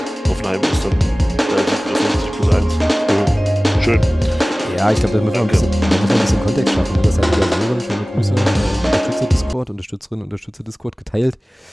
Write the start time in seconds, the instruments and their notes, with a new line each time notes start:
0.06 open hi-hat
0.16 closed hi-hat
0.25 kick, open hi-hat
0.44 open hi-hat
0.54 closed hi-hat
0.63 snare, open hi-hat
0.73 kick
0.82 open hi-hat
0.92 kick
1.01 808-style bass A#1, kick, open hi-hat
1.20 kick, open hi-hat
1.30 closed hi-hat
1.39 snare, open hi-hat
1.49 snare
1.58 snare, open hi-hat
1.67 snare, open hi-hat
1.72 snare, open hi-hat
1.76 open hi-hat
1.86 snare
1.95 snare, open hi-hat
2.00 snare, open hi-hat
2.05 snare, open hi-hat
2.09 snare, open hi-hat
2.14 kick, open hi-hat
2.24 closed hi-hat
2.33 open hi-hat
2.43 kick, open hi-hat
2.52 808-style bass D#2, kick, open hi-hat
2.62 closed hi-hat
2.70 open hi-hat
2.80 vibraphone D#5, snare
2.90 snare, open hi-hat
2.99 closed hi-hat
3.08 vibraphone F5, snare, open hi-hat
3.18 closed hi-hat
3.27 808-style bass G2, kick, open hi-hat
3.37 vibraphone D#5
3.46 vibraphone D#5, open hi-hat
3.56 closed hi-hat
3.65 snare, open hi-hat
3.75 kick
3.84 open hi-hat
3.94 kick
4.02 808-style bass D#2, kick, open hi-hat
4.21 kick, open hi-hat
4.31 closed hi-hat
4.40 snare, open hi-hat
4.50 snare
4.59 snare, open hi-hat
4.78 open hi-hat
4.88 snare
4.97 kick, open hi-hat
5.07 closed hi-hat
5.35 open hi-hat
5.53 808-style bass D#2, kick, open hi-hat
5.63 closed hi-hat
5.72 open hi-hat
5.82 snare
5.91 snare, open hi-hat
6.01 closed hi-hat
6.10 snare, open hi-hat
6.15 snare, open hi-hat
6.20 snare, open hi-hat
6.29 kick, open hi-hat
6.48 open hi-hat
6.58 closed hi-hat
6.67 snare, open hi-hat
6.76 kick
6.86 open hi-hat
6.95 kick
7.04 808-style bass D#2, kick, open hi-hat
7.23 snare, open hi-hat
7.33 snare, open hi-hat
7.42 snare, open hi-hat
7.52 snare, open hi-hat
7.61 snare, open hi-hat
7.80 open hi-hat
7.90 snare
8.17 808-style bass G2
8.37 snare, open hi-hat
8.46 snare, open hi-hat
8.55 808-style bass A#1, kick, open hi-hat, crash
8.65 closed hi-hat
8.74 open hi-hat
8.84 vibraphone D#5, snare
8.93 snare, open hi-hat
9.03 closed hi-hat
9.12 open hi-hat
9.22 closed hi-hat
9.31 808-style bass C#2, kick, open hi-hat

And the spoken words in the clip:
Hoffenheim ist dann bald wieder 50 plus 1. Schön. Ja, ich glaube, da, müssen wir ein Danke. bisschen- da müssen wir ein bisschen Kontext schaffen. Ne? Das hatte der Sören, schöne Grüße, äh, im Unterstützer-Discord, Unterstützerin, Unterstützer-Discord geteilt.